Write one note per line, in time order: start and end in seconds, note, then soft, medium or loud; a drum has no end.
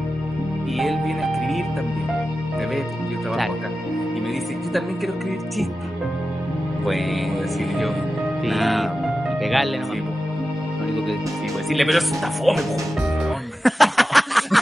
0.00 2.50 D#2 medium
0.00 1.20 A#2 soft
0.00 0.80 D#3 soft
0.00 2.50 G3 medium
0.00 2.50 A#3 medium
0.00 2.51 D#4 medium
0.00 5.54 A#4 medium
0.00 0.85 D#5 medium
0.38 2.07 G3 soft
0.79 1.66 D#3 soft
0.79 1.21 G5 medium
1.22 2.51 A#2 soft
1.22 2.06 G5 medium
1.68 2.52 D#3 soft
2.09 2.54 A#3 soft
2.09 2.19 F5 medium
2.52 5.55 A#2 soft
2.52 5.56 F3 medium
2.52 5.56 A#3 medium
2.52 12.94 D#4 medium
2.52 5.10 D#5 medium
2.99 4.68 F3 soft
3.42 4.28 A#3 soft
3.86 5.55 D#4 soft
4.30 5.14 A#3 soft
4.73 5.57 F3 soft
5.16 5.58 A#3 soft
5.59 9.03 F2 medium
5.59 9.46 F3 medium
5.59 12.94 C4 medium
5.59 9.46 G#4 medium
6.01 7.72 C3 soft
6.01 7.72 C5 medium
6.47 7.32 D#3 soft
6.90 8.60 G#3 soft
7.33 8.18 D#3 soft
7.74 9.05 C3 soft
7.74 8.16 D#5 medium
8.17 9.46 D#3 soft
8.17 8.63 D#5 medium
8.61 9.48 C4 medium
8.61 9.02 F5 medium
9.03 9.48 C3 soft
9.03 9.27 F5 medium
9.26 12.06 D#5 medium
9.49 12.94 G#2 medium
9.49 12.94 G#3 medium
9.49 12.94 A#4 medium
9.94 11.64 D#3 soft
10.37 11.23 C4 soft
10.81 12.50 D#4 soft
11.24 12.10 C4 soft
11.24 snare soft
11.46 snare soft
11.67 12.94 D#3 soft
11.90 snare soft
12.11 12.95 C4 soft
12.11 12.51 G#5 medium
12.11 snare medium
12.54 12.97 G#4 soft
12.54 12.95 F5 medium
12.54 snare medium
12.77 snare medium
12.97 13.36 D#2 loud
12.97 13.36 D#3 medium
12.97 13.36 G3 medium
12.97 13.36 A#3 medium
12.97 13.36 D#4 medium
12.97 13.36 G4 medium
12.97 13.36 D#5 medium
12.97 kick loud
12.97 floor tom medium
12.97 crash medium
12.97 tambourine soft
13.20 tambourine soft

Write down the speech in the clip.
Y él viene a escribir también. Me ve, pues yo trabajo Claro. acá. Y me dice, yo también quiero escribir chistes. Bueno, puedo decir yo? Sí, nada, po, y pegarle nomás. Sí, pues. Lo único que... Sí, pues decirle, pero está fome, po, huevón.